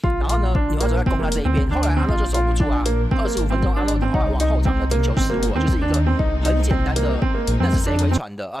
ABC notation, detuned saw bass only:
X:1
M:4/4
L:1/16
Q:1/4=117
K:Bbmix
V:1 name="Detuned saw bass" clef=bass
B,,,8 F,,,3 D,,4- D,, | B,,,8 z2 A,,,6 | C,,8 G,,,3 E,,4- E,, | C,,8 z2 B,,, F,,4- F,, |]